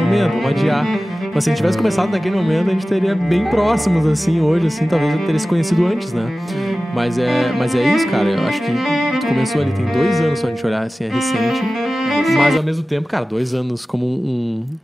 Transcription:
X:1
M:6/8
L:1/16
Q:3/8=77
K:Dm
V:1 name="Cello"
B,,2 A, B, G, A, A, G, F, G, A, B, | A,,2 G, A, F, G, A,2 F, G, F, E, | [D,,D,]6 A, G, F, G, A, B, | D,2 G, A, F, G, A,2 G, F, E, F, |
G,2 F,4 D C B, C D E | G,2 C D B, C D2 C B, A, B, | G,,2 B,4 z6 | C2 B, C A, B, C2 D E D C |]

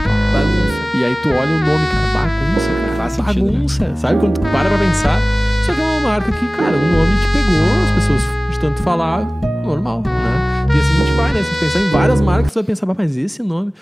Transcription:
X:1
M:4/4
L:1/16
Q:"Swing 16ths" 1/4=96
K:G#m
V:1 name="Muted trumpet"
B4 A4 G2 F4 E2- | E4 z8 D4 | B4 G3 =G ^G8- | G12 z4 |
F4 A4 B6 z2 |]
V:2 name="Upright piano"
z2 [D,G,CFB]2 z12 | [E,G,CFA]2 z8 [E,A,CD=G]2 z4 | z8 z2 [D,G,CFB]2 z4 | z8 z2 g2 d4 |
z6 [D,G,CFA]2 z4 [=D,^D,G,CFB]4 |]
V:3 name="Upright bass" clef=bass
G,,,4 D,,4 D,,4 G,,,4 | A,,,4 ^B,,,2 C,,2 D,,4 =G,,,4 | G,,,4 B,,,4 D,,4 F,,,4 | G,,,4 B,,,4 D,,4 A,,,4 |
B,,,4 C,,4 D,,3 z C,,4 |]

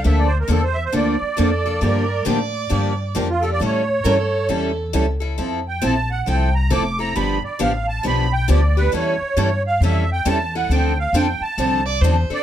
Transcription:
X:1
M:4/4
L:1/16
Q:"Swing" 1/4=135
K:Aphr
V:1 name="Accordion"
e d c B A c e c d8- | d4 z8 z F A d | ^c8 z8 | z2 g2 a2 ^f2 g2 b2 d'2 b2 |
=b2 d2 f2 a2 b2 g2 d2 =B2 | ^c6 f2 e2 g2 a2 ^f2 | g2 f2 g2 a4 z4 d2 |]
V:2 name="Violin"
z12 A4 | B4 d8 z4 | z4 B A8 z3 | z16 |
z16 | z16 | z8 z2 d2 c4 |]
V:3 name="Steel-string acoustic guitar"
[D,F,B,DA]2 z2 [D,F,B,DA]2 z2 [D,F,B,DA]2 z2 [D,F,B,DA]2 [B,DA]2 | [D,F,B,DG]2 z2 [D,F,B,DG]2 z2 [D,F,B,DG]2 z2 [D,F,B,DG]2 [B,DG]2 | [E,G,^CEA]2 z2 [E,G,CEA]2 z2 [E,G,CEA]2 z2 [E,G,CEA]2 [CEA]2 | [F,CEA]2 z2 [F,CEA]2 z2 [F,CEA]2 z2 [F,CEA]2 [CEA]2 |
[D,F,=B,DG]2 z2 [D,F,B,DG]2 z2 [D,F,B,DG]2 z2 [D,F,B,DG]2 [B,DG]2 | [E,G,^CEA]2 z2 [E,G,CEA]2 z2 [E,G,CEA]2 z2 [E,G,CEA]2 [CEA]2 | [D,F,CDA]2 z2 [D,F,CDA]2 z2 [D,F,CDA]2 z2 [D,F,CDA]2 [CDA]2 |]
V:4 name="Steel-string acoustic guitar"
[D,F,B,DA]2 z2 [D,F,B,DA]2 z2 [D,F,B,DA]2 z2 [D,F,B,DA]2 z2 | [D,F,B,DG]2 z2 [D,F,B,DG]2 z2 [D,F,B,DG]2 z2 [D,F,B,DG]2 z2 | [E,G,^CEA]2 z2 [E,G,CEA]2 z2 [E,G,CEA]2 z2 [E,G,CEA]2 z2 | [F,CEA]2 z2 [F,CEA]2 z2 [F,CEA]2 z2 [F,CEA]2 z2 |
[D,F,=B,DG]2 z2 [D,F,B,DG]2 z2 [D,F,B,DG]2 z2 [D,F,B,DG]2 z2 | [E,G,^CEA]2 z2 [E,G,CEA]2 z2 [E,G,CEA]2 z2 [E,G,CEA]2 z2 | [D,F,CDA]2 z2 [D,F,CDA]2 z2 [D,F,CDA]2 z2 [D,F,CDA]2 z2 |]
V:5 name="Upright bass" clef=bass
D,,4 E,,4 D,,2 z2 F,,4 | G,,4 A,,4 G,,4 F,,4 | A,,4 G,,4 E,,4 ^C,,4 | F,,4 B,,,4 C,,4 F,,,4 |
G,,,2 z2 A,,,4 =B,,,4 D,,4 | E,,2 z2 G,,4 F,,4 E,,4 | D,,4 F,,2 z2 C,,4 E,,2 z2 |]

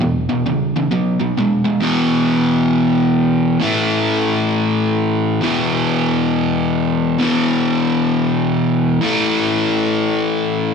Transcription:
X:1
M:4/4
L:1/8
Q:"Swing" 1/4=134
K:Alyd
V:1 name="Overdriven electric guitar" clef=bass
[E,,B,,] [E,,B,,] [E,,C,] [E,,C,] [B,,F,] [B,,F,] [B,,G,] [B,,G,] | [E,,B,,E,]8 | [A,,E,A,]8 | [E,,B,,E,]8 |
[E,,B,,E,]8 | [A,,E,A,]8 |]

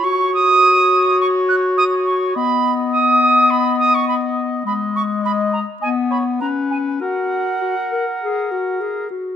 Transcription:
X:1
M:4/4
L:1/16
Q:1/4=104
K:F#
V:1 name="Flute"
c'2 d'6 c'2 f'2 d'2 c'2 | b3 z d'4 b2 d' c' b2 z2 | b2 c'2 b2 a2 g2 b2 a2 g2 | f12 z4 |]
V:2 name="Oboe"
c16 | d16 | d4 d4 d2 c2 B4 | A12- A2 z2 |]
V:3 name="Clarinet"
F16 | B,16 | G,8 B,4 C4 | F4 F2 A2 G2 F2 G2 F2 |]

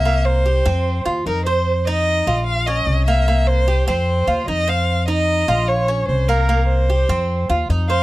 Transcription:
X:1
M:4/4
L:1/8
Q:1/4=149
K:Cphr
V:1 name="Violin"
=e c4 z B c- | c e3 f e2 =e- | =e c2 c3 _e f- | f e3 d2 c B- |
B c4 z2 f |]
V:2 name="Cuban tres"
B,2 G C2 F E c- | c E2 F2 D2 B, | B,2 G C2 F E c- | c E2 F2 D2 B, |
B,2 G C2 F E c |]
V:3 name="Upright bass" clef=bass
C,,3 F,,2 E,, F,,2- | F,,3 B,,,3 C,,2- | C,,3 F,,2 E,, F,,2- | F,,3 B,,,3 C,,2- |
C,,3 F,,2 E,, F,,2 |]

